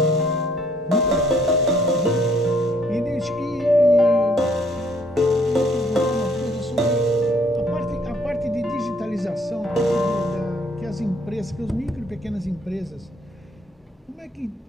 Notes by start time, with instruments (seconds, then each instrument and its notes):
Already playing: harp F3 A#3 G4, kalimba D#5
0.19 harp C4
0.57 harp A4
0.91 harp C4, kalimba D#5
1.11 kalimba D5
1.31 harp A4, kalimba C5
1.48 kalimba D#5
1.67 harp F3, kalimba D5
1.88 kalimba C5
2.05 harp A#2, kalimba A#4
2.44 harp F3
2.82 harp D4
3.21 harp F4
3.60 harp D4 D5
3.98 harp F4 G5
4.38 harp F2, kalimba C5
4.76 harp A3
5.16 harp C3, kalimba A4
5.55 harp A3, kalimba C5
5.94 harp C4, kalimba C5
6.35 harp A3
6.78 harp A#2, kalimba D5
7.22 harp D4
7.67 harp F3
8.14 harp D4
8.64 harp F4
9.18 harp D4
9.64 harp A#1
9.69 harp F2
9.74 harp D3, kalimba A#4
9.79 harp F3
9.85 harp A#3
9.90 harp F4